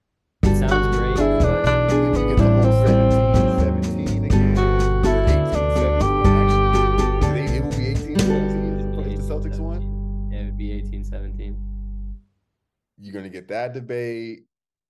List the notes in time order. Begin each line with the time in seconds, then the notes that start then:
0.43 G1 G3 B3 F#4 A4, kick, cross-stick, snare
0.67 F#4, snare
0.92 snare
1.16 B3 D4 G#4, kick, cross-stick, snare
1.20 E4
1.40 E1 E3 D4, kick, snare
1.64 B1 D4, snare
1.88 B3 D4 G#4, cross-stick, snare
2.13 G#1 B3, kick, snare
2.37 A1 A2 G3 C4 D4 E4, kick, snare
2.62 C4, snare
2.86 G3 C4 E4, cross-stick, snare
3.10 kick, snare
3.33 G#1 G#2 F#3 A#3 C4, kick, cross-stick, snare
3.58 D#2, snare
3.82 snare
4.06 G#1, kick, snare
4.30 G1 G3 B3 F#4 A4, kick, cross-stick, snare
4.55 F#4, snare
4.79 snare
5.03 B3 E4 F#4 A4, kick, cross-stick, snare
5.27 D2 D3, kick, snare
5.52 D2 D4, snare
5.75 B3 F#4 A4, cross-stick, snare
5.99 G1 G4, kick, snare
6.24 G1 G3 B3 A4, kick, snare
6.49 snare
6.73 B3 F#4 A4, cross-stick, snare
6.98 B3 F#4 A4, kick, snare
7.21 D2 D3 B3 A4, kick, cross-stick, snare
7.46 B1, snare
7.70 A1, snare
7.95 G1, kick, snare
8.15 G3, snare, floor tom, ride bell
8.19 G1 B3
8.25 F#4
8.30 A4